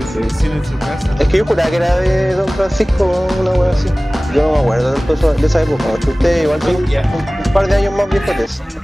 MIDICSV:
0, 0, Header, 1, 7, 480
1, 0, Start_track
1, 0, Tempo, 414938
1, 465, Time_signature, 4, 2, 24, 8
1, 9788, End_track
2, 0, Start_track
2, 0, Title_t, "Clean electric guitar"
2, 0, Program_c, 0, 27
2, 9385, Note_on_c, 0, 68, 80
2, 9588, Note_off_c, 0, 68, 0
2, 9593, Note_on_c, 0, 67, 91
2, 9668, Note_off_c, 0, 67, 0
2, 9788, End_track
3, 0, Start_track
3, 0, Title_t, "Grand piano"
3, 0, Program_c, 1, 0
3, 0, Note_on_c, 1, 69, 101
3, 418, Note_off_c, 1, 69, 0
3, 464, Note_on_c, 1, 71, 90
3, 911, Note_off_c, 1, 71, 0
3, 947, Note_on_c, 1, 79, 102
3, 1204, Note_on_c, 1, 50, 51
3, 1214, Note_on_c, 1, 55, 45
3, 1223, Note_on_c, 1, 59, 55
3, 1393, Note_off_c, 1, 79, 0
3, 1510, Note_off_c, 1, 50, 0
3, 1516, Note_off_c, 1, 55, 0
3, 1520, Note_off_c, 1, 59, 0
3, 1706, Note_on_c, 1, 75, 81
3, 1900, Note_on_c, 1, 74, 91
3, 1911, Note_off_c, 1, 75, 0
3, 2200, Note_off_c, 1, 74, 0
3, 2219, Note_on_c, 1, 71, 80
3, 2371, Note_on_c, 1, 51, 51
3, 2380, Note_on_c, 1, 55, 48
3, 2380, Note_on_c, 1, 72, 92
3, 2387, Note_off_c, 1, 71, 0
3, 2387, Note_on_c, 1, 60, 55
3, 2720, Note_off_c, 1, 51, 0
3, 2725, Note_off_c, 1, 55, 0
3, 2729, Note_off_c, 1, 60, 0
3, 3097, Note_off_c, 1, 72, 0
3, 3143, Note_on_c, 1, 74, 94
3, 3338, Note_on_c, 1, 54, 53
3, 3344, Note_on_c, 1, 58, 47
3, 3347, Note_on_c, 1, 72, 87
3, 3350, Note_off_c, 1, 74, 0
3, 3351, Note_on_c, 1, 60, 56
3, 4061, Note_off_c, 1, 72, 0
3, 4100, Note_on_c, 1, 70, 91
3, 4255, Note_off_c, 1, 54, 0
3, 4258, Note_off_c, 1, 58, 0
3, 4262, Note_off_c, 1, 60, 0
3, 4297, Note_on_c, 1, 55, 56
3, 4304, Note_on_c, 1, 74, 100
3, 4305, Note_on_c, 1, 59, 50
3, 4308, Note_off_c, 1, 70, 0
3, 4311, Note_on_c, 1, 62, 65
3, 4566, Note_off_c, 1, 74, 0
3, 4588, Note_on_c, 1, 77, 101
3, 4772, Note_off_c, 1, 77, 0
3, 4782, Note_on_c, 1, 79, 88
3, 4976, Note_off_c, 1, 79, 0
3, 4994, Note_on_c, 1, 79, 70
3, 5065, Note_off_c, 1, 79, 0
3, 5067, Note_on_c, 1, 77, 97
3, 5215, Note_off_c, 1, 55, 0
3, 5218, Note_off_c, 1, 59, 0
3, 5222, Note_off_c, 1, 62, 0
3, 5255, Note_on_c, 1, 52, 52
3, 5259, Note_on_c, 1, 58, 49
3, 5264, Note_on_c, 1, 79, 82
3, 5268, Note_on_c, 1, 61, 58
3, 5271, Note_off_c, 1, 77, 0
3, 5979, Note_off_c, 1, 79, 0
3, 6173, Note_off_c, 1, 52, 0
3, 6175, Note_off_c, 1, 58, 0
3, 6180, Note_off_c, 1, 61, 0
3, 6210, Note_on_c, 1, 53, 50
3, 6221, Note_on_c, 1, 56, 49
3, 6225, Note_on_c, 1, 60, 62
3, 6939, Note_off_c, 1, 53, 0
3, 6945, Note_off_c, 1, 56, 0
3, 6947, Note_off_c, 1, 60, 0
3, 7165, Note_on_c, 1, 52, 55
3, 7173, Note_on_c, 1, 72, 85
3, 7177, Note_on_c, 1, 54, 49
3, 7182, Note_on_c, 1, 60, 62
3, 7440, Note_off_c, 1, 72, 0
3, 7456, Note_on_c, 1, 74, 90
3, 7514, Note_off_c, 1, 74, 0
3, 7652, Note_on_c, 1, 78, 97
3, 8088, Note_off_c, 1, 52, 0
3, 8094, Note_off_c, 1, 54, 0
3, 8097, Note_off_c, 1, 60, 0
3, 8141, Note_on_c, 1, 79, 105
3, 8152, Note_off_c, 1, 78, 0
3, 8415, Note_on_c, 1, 77, 119
3, 8432, Note_off_c, 1, 79, 0
3, 8892, Note_on_c, 1, 50, 59
3, 8900, Note_on_c, 1, 55, 47
3, 8906, Note_on_c, 1, 59, 62
3, 8907, Note_on_c, 1, 79, 94
3, 8915, Note_off_c, 1, 77, 0
3, 9092, Note_off_c, 1, 79, 0
3, 9194, Note_off_c, 1, 50, 0
3, 9199, Note_off_c, 1, 55, 0
3, 9202, Note_off_c, 1, 59, 0
3, 9392, Note_on_c, 1, 77, 92
3, 9592, Note_on_c, 1, 79, 84
3, 9594, Note_off_c, 1, 77, 0
3, 9788, Note_off_c, 1, 79, 0
3, 9788, End_track
4, 0, Start_track
4, 0, Title_t, "String section"
4, 0, Program_c, 2, 48
4, 9390, Note_on_c, 2, 68, 84
4, 9573, Note_off_c, 2, 68, 0
4, 9588, Note_on_c, 2, 67, 83
4, 9591, Note_on_c, 2, 59, 70
4, 9594, Note_on_c, 2, 62, 67
4, 9788, Note_off_c, 2, 59, 0
4, 9788, Note_off_c, 2, 62, 0
4, 9788, Note_off_c, 2, 67, 0
4, 9788, End_track
5, 0, Start_track
5, 0, Title_t, "Tonewheel organ"
5, 0, Program_c, 3, 16
5, 0, Note_on_c, 3, 54, 67
5, 0, Note_on_c, 3, 60, 67
5, 0, Note_on_c, 3, 62, 68
5, 0, Note_on_c, 3, 69, 78
5, 442, Note_off_c, 3, 60, 0
5, 444, Note_off_c, 3, 54, 0
5, 446, Note_off_c, 3, 62, 0
5, 447, Note_off_c, 3, 69, 0
5, 462, Note_on_c, 3, 62, 53
5, 464, Note_on_c, 3, 55, 66
5, 465, Note_on_c, 3, 71, 68
5, 467, Note_on_c, 3, 59, 54
5, 2346, Note_off_c, 3, 55, 0
5, 2346, Note_off_c, 3, 62, 0
5, 2347, Note_off_c, 3, 71, 0
5, 2348, Note_off_c, 3, 59, 0
5, 2370, Note_on_c, 3, 60, 55
5, 2375, Note_on_c, 3, 63, 55
5, 2378, Note_on_c, 3, 71, 51
5, 2379, Note_on_c, 3, 55, 67
5, 2434, Note_on_c, 3, 72, 65
5, 2449, Note_off_c, 3, 71, 0
5, 3318, Note_off_c, 3, 60, 0
5, 3321, Note_off_c, 3, 63, 0
5, 3323, Note_off_c, 3, 55, 0
5, 3337, Note_on_c, 3, 60, 54
5, 3338, Note_on_c, 3, 70, 69
5, 3341, Note_on_c, 3, 62, 56
5, 3342, Note_on_c, 3, 53, 47
5, 3351, Note_off_c, 3, 72, 0
5, 3397, Note_on_c, 3, 54, 64
5, 3411, Note_off_c, 3, 53, 0
5, 4282, Note_off_c, 3, 60, 0
5, 4282, Note_off_c, 3, 70, 0
5, 4284, Note_off_c, 3, 62, 0
5, 4297, Note_on_c, 3, 59, 55
5, 4297, Note_on_c, 3, 68, 56
5, 4300, Note_on_c, 3, 55, 62
5, 4303, Note_on_c, 3, 62, 59
5, 4312, Note_off_c, 3, 54, 0
5, 4358, Note_on_c, 3, 71, 69
5, 4368, Note_off_c, 3, 68, 0
5, 5241, Note_off_c, 3, 59, 0
5, 5243, Note_off_c, 3, 55, 0
5, 5244, Note_off_c, 3, 62, 0
5, 5264, Note_on_c, 3, 72, 65
5, 5266, Note_on_c, 3, 64, 51
5, 5268, Note_on_c, 3, 61, 53
5, 5269, Note_on_c, 3, 58, 60
5, 5272, Note_off_c, 3, 71, 0
5, 6204, Note_off_c, 3, 72, 0
5, 6206, Note_off_c, 3, 64, 0
5, 6207, Note_off_c, 3, 58, 0
5, 6207, Note_off_c, 3, 61, 0
5, 6237, Note_on_c, 3, 72, 86
5, 6239, Note_on_c, 3, 65, 70
5, 6242, Note_on_c, 3, 56, 69
5, 6242, Note_on_c, 3, 60, 69
5, 7171, Note_off_c, 3, 72, 0
5, 7172, Note_off_c, 3, 65, 0
5, 7174, Note_off_c, 3, 56, 0
5, 7174, Note_off_c, 3, 60, 0
5, 7192, Note_on_c, 3, 62, 55
5, 7194, Note_on_c, 3, 66, 55
5, 7196, Note_on_c, 3, 57, 58
5, 7197, Note_on_c, 3, 71, 55
5, 7252, Note_on_c, 3, 72, 68
5, 7258, Note_off_c, 3, 71, 0
5, 8129, Note_off_c, 3, 62, 0
5, 8130, Note_off_c, 3, 66, 0
5, 8131, Note_off_c, 3, 57, 0
5, 8153, Note_on_c, 3, 74, 71
5, 8154, Note_on_c, 3, 59, 66
5, 8154, Note_on_c, 3, 67, 54
5, 8159, Note_off_c, 3, 72, 0
5, 8159, Note_on_c, 3, 62, 60
5, 9788, Note_off_c, 3, 59, 0
5, 9788, Note_off_c, 3, 62, 0
5, 9788, Note_off_c, 3, 67, 0
5, 9788, Note_off_c, 3, 74, 0
5, 9788, End_track
6, 0, Start_track
6, 0, Title_t, "Upright bass"
6, 0, Program_c, 4, 32
6, 0, Note_on_c, 4, 40, 84
6, 395, Note_off_c, 4, 40, 0
6, 465, Note_on_c, 4, 31, 100
6, 704, Note_off_c, 4, 31, 0
6, 744, Note_on_c, 4, 35, 86
6, 914, Note_off_c, 4, 35, 0
6, 941, Note_on_c, 4, 35, 90
6, 1351, Note_off_c, 4, 35, 0
6, 1421, Note_on_c, 4, 38, 102
6, 1831, Note_off_c, 4, 38, 0
6, 1903, Note_on_c, 4, 36, 80
6, 2143, Note_off_c, 4, 36, 0
6, 2184, Note_on_c, 4, 35, 84
6, 2354, Note_off_c, 4, 35, 0
6, 2386, Note_on_c, 4, 36, 97
6, 2625, Note_off_c, 4, 36, 0
6, 2666, Note_on_c, 4, 38, 91
6, 2835, Note_off_c, 4, 38, 0
6, 2867, Note_on_c, 4, 39, 70
6, 3274, Note_off_c, 4, 39, 0
6, 3340, Note_on_c, 4, 38, 87
6, 3750, Note_off_c, 4, 38, 0
6, 3825, Note_on_c, 4, 33, 80
6, 4064, Note_off_c, 4, 33, 0
6, 4110, Note_on_c, 4, 32, 91
6, 4278, Note_off_c, 4, 32, 0
6, 4311, Note_on_c, 4, 31, 95
6, 4547, Note_off_c, 4, 31, 0
6, 4591, Note_on_c, 4, 35, 88
6, 4758, Note_off_c, 4, 35, 0
6, 4790, Note_on_c, 4, 38, 82
6, 5196, Note_off_c, 4, 38, 0
6, 5269, Note_on_c, 4, 36, 103
6, 5675, Note_off_c, 4, 36, 0
6, 5744, Note_on_c, 4, 34, 100
6, 5983, Note_off_c, 4, 34, 0
6, 6026, Note_on_c, 4, 33, 92
6, 6195, Note_off_c, 4, 33, 0
6, 6227, Note_on_c, 4, 32, 106
6, 6465, Note_off_c, 4, 32, 0
6, 6510, Note_on_c, 4, 36, 84
6, 6677, Note_off_c, 4, 36, 0
6, 6706, Note_on_c, 4, 39, 85
6, 7113, Note_off_c, 4, 39, 0
6, 7180, Note_on_c, 4, 38, 91
6, 7590, Note_off_c, 4, 38, 0
6, 7666, Note_on_c, 4, 33, 94
6, 7904, Note_off_c, 4, 33, 0
6, 7947, Note_on_c, 4, 32, 92
6, 8115, Note_off_c, 4, 32, 0
6, 8143, Note_on_c, 4, 31, 104
6, 8335, Note_off_c, 4, 31, 0
6, 8624, Note_on_c, 4, 31, 104
6, 8815, Note_off_c, 4, 31, 0
6, 8908, Note_on_c, 4, 31, 89
6, 9042, Note_off_c, 4, 31, 0
6, 9389, Note_on_c, 4, 31, 96
6, 9523, Note_off_c, 4, 31, 0
6, 9788, End_track
7, 0, Start_track
7, 0, Title_t, "Drums"
7, 261, Note_on_c, 9, 54, 52
7, 265, Note_on_c, 9, 36, 68
7, 274, Note_on_c, 9, 42, 71
7, 376, Note_off_c, 9, 54, 0
7, 381, Note_off_c, 9, 36, 0
7, 389, Note_off_c, 9, 42, 0
7, 464, Note_on_c, 9, 36, 81
7, 464, Note_on_c, 9, 42, 91
7, 472, Note_on_c, 9, 54, 78
7, 580, Note_off_c, 9, 36, 0
7, 580, Note_off_c, 9, 42, 0
7, 587, Note_off_c, 9, 54, 0
7, 739, Note_on_c, 9, 42, 83
7, 745, Note_on_c, 9, 54, 51
7, 855, Note_off_c, 9, 42, 0
7, 861, Note_off_c, 9, 54, 0
7, 949, Note_on_c, 9, 38, 93
7, 949, Note_on_c, 9, 42, 88
7, 951, Note_on_c, 9, 39, 91
7, 951, Note_on_c, 9, 54, 102
7, 1064, Note_off_c, 9, 38, 0
7, 1065, Note_off_c, 9, 42, 0
7, 1066, Note_off_c, 9, 39, 0
7, 1066, Note_off_c, 9, 54, 0
7, 1221, Note_on_c, 9, 36, 79
7, 1221, Note_on_c, 9, 42, 69
7, 1223, Note_on_c, 9, 54, 47
7, 1337, Note_off_c, 9, 36, 0
7, 1337, Note_off_c, 9, 42, 0
7, 1338, Note_off_c, 9, 54, 0
7, 1418, Note_on_c, 9, 54, 66
7, 1420, Note_on_c, 9, 36, 97
7, 1422, Note_on_c, 9, 42, 73
7, 1534, Note_off_c, 9, 54, 0
7, 1536, Note_off_c, 9, 36, 0
7, 1538, Note_off_c, 9, 42, 0
7, 1700, Note_on_c, 9, 42, 80
7, 1710, Note_on_c, 9, 54, 53
7, 1816, Note_off_c, 9, 42, 0
7, 1825, Note_off_c, 9, 54, 0
7, 1897, Note_on_c, 9, 42, 83
7, 1900, Note_on_c, 9, 38, 102
7, 1902, Note_on_c, 9, 39, 88
7, 1902, Note_on_c, 9, 54, 83
7, 2012, Note_off_c, 9, 42, 0
7, 2016, Note_off_c, 9, 38, 0
7, 2018, Note_off_c, 9, 39, 0
7, 2018, Note_off_c, 9, 54, 0
7, 2181, Note_on_c, 9, 54, 53
7, 2184, Note_on_c, 9, 36, 75
7, 2186, Note_on_c, 9, 42, 64
7, 2189, Note_on_c, 9, 38, 27
7, 2297, Note_off_c, 9, 54, 0
7, 2299, Note_off_c, 9, 36, 0
7, 2301, Note_off_c, 9, 42, 0
7, 2305, Note_off_c, 9, 38, 0
7, 2373, Note_on_c, 9, 42, 88
7, 2383, Note_on_c, 9, 36, 96
7, 2387, Note_on_c, 9, 54, 75
7, 2489, Note_off_c, 9, 42, 0
7, 2498, Note_off_c, 9, 36, 0
7, 2503, Note_off_c, 9, 54, 0
7, 2661, Note_on_c, 9, 42, 84
7, 2668, Note_on_c, 9, 54, 52
7, 2776, Note_off_c, 9, 42, 0
7, 2783, Note_off_c, 9, 54, 0
7, 2865, Note_on_c, 9, 38, 103
7, 2866, Note_on_c, 9, 42, 84
7, 2876, Note_on_c, 9, 39, 93
7, 2876, Note_on_c, 9, 54, 98
7, 2981, Note_off_c, 9, 38, 0
7, 2981, Note_off_c, 9, 42, 0
7, 2992, Note_off_c, 9, 39, 0
7, 2992, Note_off_c, 9, 54, 0
7, 3140, Note_on_c, 9, 42, 82
7, 3142, Note_on_c, 9, 36, 86
7, 3147, Note_on_c, 9, 54, 50
7, 3256, Note_off_c, 9, 42, 0
7, 3258, Note_off_c, 9, 36, 0
7, 3263, Note_off_c, 9, 54, 0
7, 3337, Note_on_c, 9, 54, 64
7, 3340, Note_on_c, 9, 36, 100
7, 3341, Note_on_c, 9, 42, 83
7, 3452, Note_off_c, 9, 54, 0
7, 3456, Note_off_c, 9, 36, 0
7, 3457, Note_off_c, 9, 42, 0
7, 3492, Note_on_c, 9, 38, 30
7, 3607, Note_off_c, 9, 38, 0
7, 3621, Note_on_c, 9, 42, 85
7, 3626, Note_on_c, 9, 54, 53
7, 3737, Note_off_c, 9, 42, 0
7, 3742, Note_off_c, 9, 54, 0
7, 3821, Note_on_c, 9, 39, 84
7, 3821, Note_on_c, 9, 42, 81
7, 3821, Note_on_c, 9, 54, 85
7, 3824, Note_on_c, 9, 38, 99
7, 3936, Note_off_c, 9, 39, 0
7, 3936, Note_off_c, 9, 42, 0
7, 3936, Note_off_c, 9, 54, 0
7, 3940, Note_off_c, 9, 38, 0
7, 4106, Note_on_c, 9, 54, 54
7, 4107, Note_on_c, 9, 36, 80
7, 4108, Note_on_c, 9, 42, 62
7, 4221, Note_off_c, 9, 54, 0
7, 4223, Note_off_c, 9, 36, 0
7, 4224, Note_off_c, 9, 42, 0
7, 4308, Note_on_c, 9, 42, 94
7, 4309, Note_on_c, 9, 36, 91
7, 4311, Note_on_c, 9, 54, 74
7, 4423, Note_off_c, 9, 42, 0
7, 4425, Note_off_c, 9, 36, 0
7, 4427, Note_off_c, 9, 54, 0
7, 4589, Note_on_c, 9, 42, 81
7, 4590, Note_on_c, 9, 54, 61
7, 4705, Note_off_c, 9, 42, 0
7, 4706, Note_off_c, 9, 54, 0
7, 4794, Note_on_c, 9, 38, 104
7, 4795, Note_on_c, 9, 42, 98
7, 4796, Note_on_c, 9, 39, 106
7, 4796, Note_on_c, 9, 54, 94
7, 4910, Note_off_c, 9, 38, 0
7, 4910, Note_off_c, 9, 42, 0
7, 4912, Note_off_c, 9, 39, 0
7, 4912, Note_off_c, 9, 54, 0
7, 5068, Note_on_c, 9, 36, 81
7, 5070, Note_on_c, 9, 42, 72
7, 5076, Note_on_c, 9, 54, 49
7, 5183, Note_off_c, 9, 36, 0
7, 5186, Note_off_c, 9, 42, 0
7, 5192, Note_off_c, 9, 54, 0
7, 5267, Note_on_c, 9, 36, 88
7, 5268, Note_on_c, 9, 54, 68
7, 5278, Note_on_c, 9, 42, 81
7, 5382, Note_off_c, 9, 36, 0
7, 5384, Note_off_c, 9, 54, 0
7, 5394, Note_off_c, 9, 42, 0
7, 5551, Note_on_c, 9, 42, 79
7, 5553, Note_on_c, 9, 54, 53
7, 5666, Note_off_c, 9, 42, 0
7, 5669, Note_off_c, 9, 54, 0
7, 5743, Note_on_c, 9, 39, 84
7, 5743, Note_on_c, 9, 54, 81
7, 5746, Note_on_c, 9, 42, 87
7, 5749, Note_on_c, 9, 38, 102
7, 5859, Note_off_c, 9, 39, 0
7, 5859, Note_off_c, 9, 54, 0
7, 5861, Note_off_c, 9, 42, 0
7, 5865, Note_off_c, 9, 38, 0
7, 6026, Note_on_c, 9, 36, 75
7, 6026, Note_on_c, 9, 54, 57
7, 6028, Note_on_c, 9, 42, 65
7, 6032, Note_on_c, 9, 38, 29
7, 6141, Note_off_c, 9, 54, 0
7, 6142, Note_off_c, 9, 36, 0
7, 6144, Note_off_c, 9, 42, 0
7, 6148, Note_off_c, 9, 38, 0
7, 6226, Note_on_c, 9, 36, 104
7, 6226, Note_on_c, 9, 42, 99
7, 6234, Note_on_c, 9, 54, 72
7, 6342, Note_off_c, 9, 36, 0
7, 6342, Note_off_c, 9, 42, 0
7, 6350, Note_off_c, 9, 54, 0
7, 6504, Note_on_c, 9, 42, 81
7, 6512, Note_on_c, 9, 54, 56
7, 6620, Note_off_c, 9, 42, 0
7, 6627, Note_off_c, 9, 54, 0
7, 6707, Note_on_c, 9, 38, 114
7, 6708, Note_on_c, 9, 42, 97
7, 6718, Note_on_c, 9, 39, 90
7, 6718, Note_on_c, 9, 54, 100
7, 6823, Note_off_c, 9, 38, 0
7, 6824, Note_off_c, 9, 42, 0
7, 6834, Note_off_c, 9, 39, 0
7, 6834, Note_off_c, 9, 54, 0
7, 6980, Note_on_c, 9, 42, 74
7, 6982, Note_on_c, 9, 36, 87
7, 6988, Note_on_c, 9, 54, 50
7, 7096, Note_off_c, 9, 42, 0
7, 7098, Note_off_c, 9, 36, 0
7, 7104, Note_off_c, 9, 54, 0
7, 7179, Note_on_c, 9, 36, 100
7, 7179, Note_on_c, 9, 42, 74
7, 7181, Note_on_c, 9, 54, 69
7, 7294, Note_off_c, 9, 42, 0
7, 7295, Note_off_c, 9, 36, 0
7, 7296, Note_off_c, 9, 54, 0
7, 7325, Note_on_c, 9, 38, 35
7, 7440, Note_off_c, 9, 38, 0
7, 7459, Note_on_c, 9, 42, 79
7, 7463, Note_on_c, 9, 54, 55
7, 7575, Note_off_c, 9, 42, 0
7, 7579, Note_off_c, 9, 54, 0
7, 7657, Note_on_c, 9, 39, 93
7, 7657, Note_on_c, 9, 54, 88
7, 7662, Note_on_c, 9, 42, 79
7, 7666, Note_on_c, 9, 38, 104
7, 7772, Note_off_c, 9, 39, 0
7, 7772, Note_off_c, 9, 54, 0
7, 7778, Note_off_c, 9, 42, 0
7, 7782, Note_off_c, 9, 38, 0
7, 7937, Note_on_c, 9, 54, 55
7, 7944, Note_on_c, 9, 36, 72
7, 7947, Note_on_c, 9, 42, 70
7, 7951, Note_on_c, 9, 38, 34
7, 8053, Note_off_c, 9, 54, 0
7, 8060, Note_off_c, 9, 36, 0
7, 8063, Note_off_c, 9, 42, 0
7, 8067, Note_off_c, 9, 38, 0
7, 8144, Note_on_c, 9, 36, 99
7, 8144, Note_on_c, 9, 38, 90
7, 8144, Note_on_c, 9, 49, 73
7, 8259, Note_off_c, 9, 38, 0
7, 8259, Note_off_c, 9, 49, 0
7, 8260, Note_off_c, 9, 36, 0
7, 8624, Note_on_c, 9, 38, 106
7, 8625, Note_on_c, 9, 36, 99
7, 8740, Note_off_c, 9, 38, 0
7, 8741, Note_off_c, 9, 36, 0
7, 8908, Note_on_c, 9, 36, 102
7, 8908, Note_on_c, 9, 38, 105
7, 9023, Note_off_c, 9, 36, 0
7, 9024, Note_off_c, 9, 38, 0
7, 9389, Note_on_c, 9, 36, 108
7, 9394, Note_on_c, 9, 38, 113
7, 9505, Note_off_c, 9, 36, 0
7, 9509, Note_off_c, 9, 38, 0
7, 9788, End_track
0, 0, End_of_file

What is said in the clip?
el Sí. cine en su casa. Es que yo juraba que era de Don Francisco, una wea así. Yo no me acuerdo tanto de esa época, porque ustedes igual son Oye, un, un par de años más viejotes.